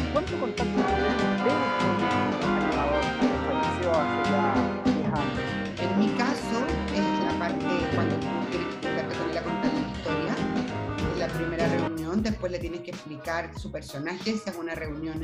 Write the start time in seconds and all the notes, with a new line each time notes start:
Already playing: D#2 C3 A#3 D#4 G4
0.15 kick, ride
0.26 G2 G3 B3 F4 G#4, ride
0.46 muted upright bass stroke
0.57 D#2 G3 B3 F4 G#4, hi-hat pedal, ride
0.75 F3 G#3 B3 D4 F4 G4 B4 D5 G5, snare
0.88 D2 G3 B3 F4 G#4, ride
0.98 snare
1.08 snare
1.16 B1 F3 G3 G#3 B3 F4 G4, hi-hat pedal, ride
1.21 G#4
1.38 D3 F3 B3 G#4 D5 F5 B5, muted upright bass stroke, ride
1.49 G1 F3 G3 G#3 B3 F4 G#4, ride
1.69 muted upright bass stroke
1.79 G#1 G3 B3 F4 G#4, hi-hat pedal, ride
1.98 D3 F3 B3 G#4 D5 F5 B5, ride
2.10 G1 G3 B3 F4 G#4, ride
2.30 F3 B3 D4 F4 G#4 D5, muted upright bass stroke, snare
2.41 B1 G3 B3 D4 F4 G#4 B4 F5, hi-hat pedal, ride
2.60 D#3 A#3 C4 G4, ride
2.70 C2 C3 G3 A#3 C4 D#4 G4 A#4 D#5, ride
2.88 A#3 D#4 G4 A#4 C5 G5
3.02 D2 C3 A#3 D#4 G4, hi-hat pedal, ride
3.19 D#3 G3 A#3 C4 D4 G4 A#4 D5, snare, ride
3.32 D#2 C3 A#3 D#4 G4
3.50 G3 A#3 C4 D#4 G4 A#4 D#5
3.63 F2 C3 A#3 D#4 G4, hi-hat pedal, ride
3.80 B3 D4 F4 G#4 B4 F5, ride
3.93 G2 G3 B3 F4 G#4, ride
4.24 G#2 G3 B3 F4 G#4, hi-hat pedal, ride
4.43 F3 G3 G#3 B3
4.54 F2 G3 B3 F4 G#4, snare
4.84 G2 F3 G3 G#3 B3 F4 G4 G#4, snare, hi-hat pedal
4.95 F2
5.04 D2, mid tom
5.15 C2 C3 D#3 G3 A#3 D4 D#4, kick, crash
5.35 D#3 G3 A#3 C4, kick, crash
5.45 G1 C3 G3 A#3 D#4, hi-hat pedal
5.65 ride
5.77 G#1 C3 D#3 G3 A#3 D#4, ride
5.96 D#3 G3 A#3 C4 D4 G4, muted upright bass stroke
6.07 A#1 C3 G3 A#3 D#4, hi-hat pedal, ride
6.17 snare
6.27 D#3 G3 A#3 C4, snare, ride
6.37 C2 C3 D#3 G3 A#3 D#4, ride
6.60 D#3 G3 A#3 C4
6.68 D2 C3 G3 A#3 D#4, hi-hat pedal, ride
6.88 G3 A#3 C4 D#4, ride
6.99 D#2 C3 G3 A#3 D#4
7.18 D#3 A#3 C4 D4 G4
7.29 F2 C3 G3 A#3 D#4, hi-hat pedal, ride
7.48 D#3 A#3 C4 D4 G4, ride
7.60 G2 C3 D#3 G3 A#3 D4 D#4, ride
7.64 G3
7.79 D#3 G3 C4, kick, crash
7.83 A#3
7.90 G#2 C3 D3 G3 A3 A#3 B3 C#4 D#4 F#4, hi-hat pedal
8.09 D#3 A#3 C4 D4 G4, ride
8.21 A#2 C3 D#3 G3 A#3 D#4, ride
8.25 G3
8.40 G3 A#3 C4 D4, snare
8.52 D#2 C3 G3 A#3 D#4, hi-hat pedal, ride
8.71 ride
8.82 G2 C3 D#3 G3 A#3 C4 D4 D#4 G4, ride
9.05 A#2 C3 D#3 G3
9.13 D2 A#2 C3 D#3 G3 A#3 D#4, hi-hat pedal, ride
9.33 A#2 D3 F3 G#3, ride
9.44 C2 C3 D#3 G3 A#3 D#4
9.64 D#3 A#3 C4 D4 G4, snare
9.74 A#1 C3 G3 A#3 D#4, snare, hi-hat pedal
9.94 kick, crash
10.05 F1 F2 D#3 G3 G#3 A#3 C4 D4
10.26 D#3 F3 G#3 C4, muted upright bass stroke
10.36 G1 F2 D#3 F3 G#3 C4 D#4 G4, hi-hat pedal, ride
10.56 snare, ride
10.67 G#1 F2 C3 D#3 G3 G#3 A#3 C4, ride
10.87 D#3 G3 A#3 D4, kick
10.98 F1 F2 D#3 G3 G#3 A#3 C4 D4, hi-hat pedal, ride
11.17 D#3 F3 G#3 C4, muted upright bass stroke, ride
11.28 C2 F#2 D3 D#3 F3 G#3 A3 B3 C4, ride
11.58 G#1 F#2 D#3 F#3 A3 C4 D#4 G#4, hi-hat pedal, ride
11.79 A3 C4 D#4, ride
11.83 F#3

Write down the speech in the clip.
¿Cuánto contacto tuvieron ustedes con el animador que falleció hace ya 10 años? En mi caso, es la parte cuando tú tienes que juntarte con él a contarle la historia. Es la primera reunión, después le tienes que explicar su personaje, esa es una reunión